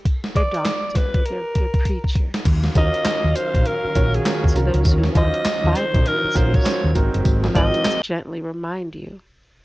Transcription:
0.05 kick, closed hi-hat
0.24 snare
0.35 D5, kick, closed hi-hat
0.54 closed hi-hat
0.65 snare, clap, closed hi-hat
0.95 B4, kick, snare, closed hi-hat
1.14 kick, closed hi-hat
1.26 A#4, closed hi-hat
1.55 kick, closed hi-hat
1.74 kick, closed hi-hat
1.85 kick, closed hi-hat
2.04 kick
2.15 kick, closed hi-hat
2.34 snare, closed hi-hat
2.45 D#2 D#3 F#3 C#4 F5, kick, closed hi-hat, crash, tambourine
2.64 snare
2.75 D#2 C#4 F4 F#4 A#4 D#5, kick, closed hi-hat, tambourine
2.94 closed hi-hat
3.05 muted fingered electric bass stroke, snare, clap, closed hi-hat, tambourine
3.24 D#2
3.35 C5, closed hi-hat, tambourine
3.54 A#1, kick, closed hi-hat
3.66 A#4, closed hi-hat
3.84 muted fingered electric bass stroke
3.95 A#1 C#4 F4 F#4 C#5, kick, closed hi-hat, tambourine
4.14 G#4, closed hi-hat
4.25 C#4 F4 F#4 A#4, snare, clap, closed hi-hat, tambourine
4.44 D#2, kick
4.55 C2 C#4 F4 F#4 A#4, closed hi-hat, tambourine
4.74 C#2, closed hi-hat
4.85 D#2 D#4, kick, closed hi-hat, tambourine
5.04 snare
5.15 D#2 C#4 F4 F#4 C5 D#5, kick, closed hi-hat, tambourine
5.34 closed hi-hat
5.45 muted fingered electric bass stroke, snare, clap, closed hi-hat, tambourine
5.64 D#2
5.75 C5, closed hi-hat, tambourine
5.94 A#1, kick, closed hi-hat
6.06 A#4, closed hi-hat
6.24 muted fingered electric bass stroke
6.35 A#1 C#4 F4 F#4 A#4 C5, kick, closed hi-hat, tambourine
6.54 C#5, kick, closed hi-hat
6.65 C#4 F4 F#4 C5, snare, clap, closed hi-hat, tambourine
6.84 D#2
6.95 G#1 C3 G#3 C4 D#4 F#4 A#4, kick, closed hi-hat, tambourine
7.14 F#1, closed hi-hat
7.25 G#1, kick, closed hi-hat, tambourine
7.44 snare
7.55 G#1 C4 D#4 F#4 A#4 D#5, kick, closed hi-hat, tambourine
7.74 closed hi-hat
7.85 muted fingered electric bass stroke, snare, clap, closed hi-hat, tambourine

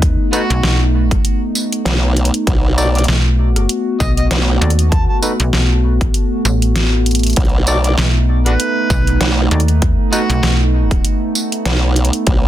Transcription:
Already playing: D#2 A3 B3 D#4
0.02 kick, closed hi-hat
0.33 B3 D#4 F#4 A4 B4, closed hi-hat, tambourine
0.50 B1, closed hi-hat
0.63 B1, snare
1.11 kick, cross-stick, closed hi-hat
1.25 closed hi-hat
1.55 tambourine
1.72 closed hi-hat
1.85 B1, snare, closed hi-hat
2.17 closed hi-hat
2.25 closed hi-hat
2.34 closed hi-hat
2.46 B1 F#4, kick, closed hi-hat
2.78 D#4 F#4 A4 D5, closed hi-hat, tambourine
2.95 D5, closed hi-hat
2.98 closed hi-hat
3.04 closed hi-hat
3.08 B1, snare
3.56 cross-stick, closed hi-hat
3.69 closed hi-hat
4.00 B1 D#5, kick, tambourine
4.17 D#5, closed hi-hat
4.31 B1, snare, closed hi-hat
4.61 D#2 D#4 F#4 A4 D5, closed hi-hat
4.70 closed hi-hat
4.79 closed hi-hat
4.92 A5, kick, closed hi-hat
5.09 A5
5.22 D#4 F#4 A4 B4, closed hi-hat, tambourine
5.40 B1, closed hi-hat
5.53 B1, snare
5.95 A#1
6.01 kick, cross-stick, closed hi-hat
6.14 closed hi-hat
6.45 A1, tambourine
6.62 closed hi-hat
6.76 snare, closed hi-hat
7.06 closed hi-hat
7.11 closed hi-hat
7.15 closed hi-hat
7.19 closed hi-hat
7.23 closed hi-hat
7.26 closed hi-hat
7.30 closed hi-hat
7.33 closed hi-hat
7.36 B1 D#4, kick, closed hi-hat
7.45 closed hi-hat
7.49 closed hi-hat
7.67 D#4 F#4 A4 D5, closed hi-hat, tambourine
7.84 D5, closed hi-hat
7.98 B1, snare
8.40 A#1
8.46 D4 F#4 B4, cross-stick, closed hi-hat
8.60 closed hi-hat
8.90 B1, kick, tambourine
9.07 closed hi-hat
9.21 B1, snare, closed hi-hat
9.51 D#2 D#4 F#4 A4 D5, closed hi-hat
9.60 closed hi-hat
9.68 closed hi-hat
9.82 kick, closed hi-hat
10.12 B3 D#4 F#4 A4 B4, closed hi-hat, tambourine
10.30 B1, closed hi-hat
10.43 B1, snare
10.91 kick, cross-stick, closed hi-hat
11.05 closed hi-hat
11.35 tambourine
11.52 closed hi-hat
11.65 B1, snare, closed hi-hat
11.96 closed hi-hat
12.05 closed hi-hat
12.13 closed hi-hat
12.26 B1 D4, kick, closed hi-hat

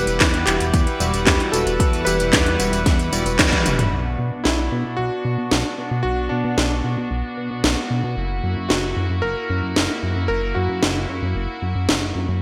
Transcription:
Already playing: E3 G3 E4 G4 B4 F#5
0.07 E1, closed hi-hat, tambourine
0.20 E2, kick, snare, clap, closed hi-hat, tambourine
0.34 closed hi-hat, tambourine
0.46 E1 G3 E4 F#4 G4 B4, clap, closed hi-hat, tambourine
0.60 E1, closed hi-hat, tambourine
0.74 E2, kick, closed hi-hat, tambourine
0.87 closed hi-hat, tambourine
1.00 E1 G3 E4 F#4 D5, closed hi-hat, tambourine
1.13 E1 G3 E4 F#4 B4, closed hi-hat, tambourine
1.25 E2 E4 G4, kick, snare, clap, closed hi-hat, tambourine
1.40 closed hi-hat, tambourine
1.52 E1 G3 E4 F#4 A4 B4, closed hi-hat, tambourine
1.67 E1, closed hi-hat, tambourine
1.80 E2, kick, closed hi-hat, tambourine
1.93 closed hi-hat, tambourine
2.05 E1 G3 E4 G4 B4 F#5, closed hi-hat, tambourine
2.20 E1, closed hi-hat, tambourine
2.33 E2, kick, snare, clap, closed hi-hat, tambourine
2.46 closed hi-hat, tambourine
2.59 E1 G3 E4 F#4 B4, closed hi-hat, tambourine
2.73 E1, closed hi-hat, tambourine
2.86 E2, kick, snare, closed hi-hat, tambourine
2.99 closed hi-hat, tambourine
3.12 E1 G3 E4 F#4 D5, closed hi-hat, tambourine
3.26 E1 G3 E4 F#4 B4, closed hi-hat, tambourine
3.39 E2, kick, snare, clap, closed hi-hat, tambourine
3.52 kick, closed hi-hat, high tom, tambourine
3.66 E1 G3 E4 F#4 B4, closed hi-hat, mid tom, tambourine
3.79 E1, closed hi-hat, mid tom, tambourine
3.92 B1 B3 D4 F#4
4.19 B2
4.32 B2
4.44 B1 E4, snare
4.72 B2
4.85 B2
4.97 B1 F#4
5.25 B2
5.38 B2
5.51 B1, snare
5.78 B2
5.91 B2
6.03 B1 F#4
6.29 B2 D4
6.44 B2
6.58 B1, snare
6.84 B2
6.97 B2
7.11 B1
7.37 B2
7.51 B2
7.64 B1, snare
7.90 B2
8.04 B2
8.17 F#1 A#3 E4
8.44 F#2
8.57 F#2
8.69 F#1 F#4, snare
8.97 F#2
9.10 F#2
9.22 F#1 A#4
9.50 F#2
9.63 F#2
9.76 F#1, snare
10.03 F#2
10.16 F#2
10.28 F#1 A#4
10.55 F#2 F#4
10.69 F#2
10.83 F#1, snare
11.09 F#2
11.22 F#2
11.36 F#1
11.62 F#2
11.75 F#2
11.89 F#1, snare
12.15 F#2
12.28 F#2

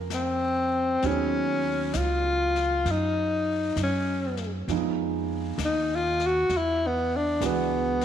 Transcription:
Already playing: F2 C#3 F3 A#3 C4 G#4
0.10 C4, snare, hi-hat pedal
1.02 D#2 F#3 B3 C#4 D#4 G#4, brush sweep, snare
1.94 C#2 D#4 F4, snare, hi-hat pedal
2.56 snare
2.85 F#2, brush sweep, snare
2.91 D#4
3.76 F#2, snare, hi-hat pedal
3.83 C#4
4.37 snare
4.68 F2 F3 G#3 B3 D#4 G#4, brush sweep, snare
5.58 D#2, snare, hi-hat pedal
5.65 D#4
5.96 F4
6.20 snare
6.26 F#4
6.49 E2, brush sweep, snare
6.57 E4
6.87 B3
7.16 D4
7.40 C#2 E3 G#3 B3 D4 F#4, snare, hi-hat pedal
7.46 B3
8.01 snare

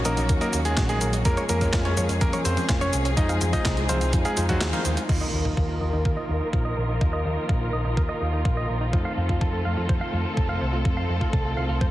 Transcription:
Already playing: D#3 F#3 A#3 C#4 F#4
0.05 A#1 F#3 A#3 C#4 D#4 A#4 D#5, closed hi-hat, high tom, cabasa
0.17 A#1 D#4, closed hi-hat, cabasa
0.29 D#2 A#4, kick, closed hi-hat, cabasa
0.41 A#3 A#4 D#5, closed hi-hat, cabasa
0.53 D#2 D#4, closed hi-hat, cabasa
0.65 G#3 D#4 G#4, closed hi-hat, cabasa
0.77 A#1 F#4, kick, snare, clap, closed hi-hat, cabasa
0.89 G#3 G#4 D#5, closed hi-hat, cabasa
1.01 A#1 A#4, closed hi-hat, cabasa
1.13 D#4, closed hi-hat, cabasa
1.25 F2 F3 G#3 A#3 C#4 F4 G#4 A#4, kick, closed hi-hat, cabasa
1.37 C#5, closed hi-hat, cabasa
1.49 F2 A#3 C#4 A#4, closed hi-hat, high tom, cabasa
1.61 G#3 C#4 F4 A#4, kick, closed hi-hat, cabasa
1.73 F2 F4, kick, snare, clap, closed hi-hat, cabasa
1.85 C#4 F4 C#5, closed hi-hat
1.97 F2 G#3 C#4 F4 A#4 C#5, closed hi-hat, cabasa
2.09 F2 C#4, closed hi-hat, cabasa
2.21 F2 A#3 G#4 A#4, kick, closed hi-hat, cabasa
2.33 C#5, closed hi-hat, high tom, cabasa
2.45 F2 C4 C#4 C5, closed hi-hat, cabasa
2.57 C#4, closed hi-hat, high tom, cabasa
2.69 F1 F4, kick, snare, clap, closed hi-hat, cabasa
2.81 C#4 C#5, closed hi-hat, cabasa
2.93 C2 G#4, closed hi-hat, cabasa
3.05 C#4, closed hi-hat, cabasa
3.17 F2 G#3 C4 D#4 F4 C5 D#5, kick, closed hi-hat, cabasa
3.29 F5, closed hi-hat, cabasa
3.41 F2 F4, closed hi-hat, high tom, cabasa
3.53 G#3 D#4 F4 C5 D#5, kick, closed hi-hat, cabasa
3.65 C2 G#4, kick, snare, clap, closed hi-hat, cabasa
3.77 G#4, closed hi-hat
3.89 C2 G#3 C4 D#4 F4 C5 F5, closed hi-hat, high tom, cabasa
4.01 C2 F4, closed hi-hat, cabasa
4.13 F2 C5, kick, closed hi-hat, cabasa
4.25 G#3 G#4 F5, closed hi-hat, cabasa
4.37 F2 G#3 D#4 F4 C5, closed hi-hat, cabasa
4.49 F#3 G#3 D#4 F4 F#4 C5, kick, snare, closed hi-hat, high tom, cabasa
4.61 D#2 G#4, snare, clap, closed hi-hat, cabasa
4.73 D#3 D#4 F5, closed hi-hat, high tom, cabasa
4.85 D#2 C5, closed hi-hat, cabasa
4.97 F4, closed hi-hat, cabasa
5.09 D#2 D#3 F3 A#3 D#4 F4 A#4 D#5, kick, crash, impact
5.21 D#5
5.33 D#2 D#4
5.45 D#4, kick
5.57 D#2 F4, kick
5.69 F4
5.81 D#2 D#5
5.93 D#2 D#4
6.05 D#2 A#4, kick
6.17 D#5
6.29 D#2 D#4
6.41 D#4
6.53 A#1 F4, kick
6.65 D#5
6.77 A#1 A#4
6.89 D#4
7.01 D#2 D#4, kick
7.13 D#5
7.25 D#2 D#4
7.37 D#4
7.49 A#1 F4, kick
7.61 F4
7.73 A#1 D#5
7.85 A#1 D#4
7.97 D#2 A#4, kick
8.09 D#5
8.21 D#2 D#4
8.33 D#4
8.45 A#1 F4, kick
8.57 D#5
8.69 A#1 A#4
8.81 D#4
8.93 F2 A3 C4 D#4 F4 A4 C5, kick
9.05 F5
9.17 F2 F4
9.29 F4, kick
9.41 F2 A4, kick
9.53 A4
9.65 F2 F5
9.77 F2 F4
9.89 F2 C5, kick
10.01 F5
10.13 F2 F4
10.25 F4
10.37 F1 A4, kick
10.49 F5
10.61 C2 C5
10.73 F4
10.85 F2 F4, kick
10.97 F5
11.09 F2 F4
11.21 F4, kick
11.33 C2 A4, kick
11.45 A4
11.57 C2 F5
11.69 C2 F4
11.81 F2 C5, kick

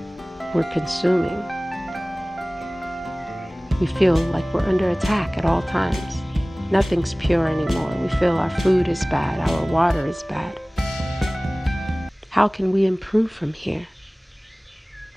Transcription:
Already playing: G2 D3 D4 G4
0.18 F2 G4
0.40 C4 E5
0.61 G4 F5
0.84 F3 C4
1.06 G4 F5
1.28 C3 C4
1.50 G5
1.72 G3 A5
1.88 F5
1.95 F2 G4 G5
2.17 C4
2.38 G4 F5
2.61 F3 C4
2.82 G4 F5
3.05 C3 C4
3.26 A2
3.50 B2
3.71 C2 C3 E4, kick, floor tom
3.93 C2 C4 C5
4.15 E4 D5, kick, snare
4.38 E3 C4
4.59 E4 D5, kick, floor tom
4.82 G2 C4
5.02 C2 E5, kick, snare
5.26 G3, floor tom
5.46 C2 C3 E4 C5, kick, floor tom
5.68 C2 C4 G5
5.92 E4, kick, snare
6.14 E3 C4, floor tom
6.35 E4, kick, floor tom
6.56 G2 C4
6.80 C2, kick, snare
7.02 G3, floor tom
7.24 C2 C3 E4, kick, floor tom
7.45 C2 C4 D5
7.67 E4 E5, kick, snare
7.91 E3 C4
8.12 E4 E5, kick, floor tom
8.35 G2 C4
8.55 C2 G5, kick, snare
8.79 G3, floor tom
9.00 C2 C3 E4 G5, kick, floor tom
9.23 C2 C4
9.37 D5
9.45 E4 E5, kick, snare
9.68 E3 C4, floor tom
9.89 D5, kick, crash
10.36 C5
10.76 C2 C3 E3 G3 C4 E4 G4 C5 E5 G5, kick, floor tom, crash
10.99 C2 C4 E4 C5, floor tom
11.21 G3 C4 E4 C5 F#5, kick, snare, floor tom
11.27 E5
11.35 F#5
11.44 C4 E4 C5, floor tom
11.64 C3 G3 C4 E4 C5 G5, kick, floor tom
11.86 C4 E4 C5, floor tom

